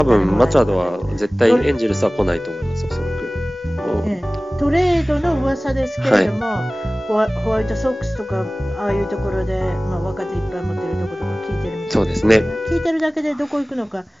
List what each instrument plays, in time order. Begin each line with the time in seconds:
Already playing: tine electric piano C#4 E4 G4 B4
0.00 fingered electric bass A1
0.28 fingered electric bass G1, tine electric piano C#4 F#4 A4 B4
1.02 fingered electric bass G1
1.16 muted fingered electric bass stroke
1.31 fingered electric bass G2
1.45 tine electric piano C#4 F#4 A4 B4, alto saxophone B4
1.61 fingered electric bass D2
1.75 alto saxophone D5
1.89 fingered electric bass G2, tine electric piano C#3 F#4 A4 D5
2.19 fingered electric bass G1
2.33 alto saxophone B4
2.62 fingered electric bass F1, alto saxophone A4
2.90 fingered electric bass E1, tine electric piano D4 F#4 G4 B4, alto saxophone B4
3.35 fingered electric bass E1
3.49 muted fingered electric bass stroke
3.64 fingered electric bass E2
3.78 tine electric piano D4 F#4 G4 D5
3.93 fingered electric bass E2
4.22 fingered electric bass G1, tine electric piano D4 F#4 G4 D5
4.51 fingered electric bass E1
4.65 fingered electric bass F#1
4.95 fingered electric bass C2
5.23 fingered electric bass B1, tine electric piano D4 F#4 A4 C#5
5.68 fingered electric bass B1
5.82 alto saxophone D5, muted fingered electric bass stroke
5.97 fingered electric bass B2
6.11 tine electric piano D4 F#4 A4 E5
6.27 fingered electric bass A2
6.40 alto saxophone F#5, muted fingered electric bass stroke
6.55 fingered electric bass B2, tine electric piano D4 F#4 A4 B4
6.70 alto saxophone E5
6.85 fingered electric bass B1
7.27 fingered electric bass A#1, alto saxophone D5
7.57 fingered electric bass A1, tine electric piano C#4 E4 G4 B4, alto saxophone C#5
8.01 fingered electric bass A1
8.15 alto saxophone B4, muted fingered electric bass stroke
8.30 fingered electric bass A2
8.44 tine electric piano C#4 E4 G4 B4
8.60 fingered electric bass C#2
8.89 fingered electric bass A1, tine electric piano C#4 E4 G4 B4
9.18 fingered electric bass B1
9.31 fingered electric bass A1
9.61 fingered electric bass G1, tine electric piano C#4 F#4 A4 A#4
9.68 tine electric piano B4
10.20 alto saxophone G4
10.35 fingered electric bass G1
10.48 alto saxophone F#4, muted fingered electric bass stroke
10.64 fingered electric bass G2
10.77 tine electric piano C#4 F#4 A4 B4
10.93 fingered electric bass F#2
11.06 alto saxophone G4, muted fingered electric bass stroke
11.21 fingered electric bass G2, tine electric piano C#4 A4 B4 F#5
11.51 fingered electric bass G1
11.65 alto saxophone A4
11.94 fingered electric bass F1
12.22 fingered electric bass E1, tine electric piano D4 F#4 G4 B4, alto saxophone B4
12.67 fingered electric bass E1
12.81 muted fingered electric bass stroke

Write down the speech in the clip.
多分マチャドは絶対エンジェルスは来ないと思います、おそらく。もうええ、トレードの噂ですけれども、はい、ホワイトソックスとか、ああいうところで、まあ、若手いっぱい持ってるところとか聞いてるみたいですね。そうですね聞いてるだけでどこ行くのか、